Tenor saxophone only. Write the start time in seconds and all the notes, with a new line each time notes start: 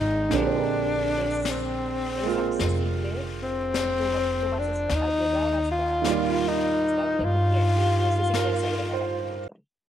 Already playing: D#4
0.35 D4
1.49 C4
3.43 C4
4.59 D4
4.95 D#4
5.71 F4
6.48 D#4
7.24 F4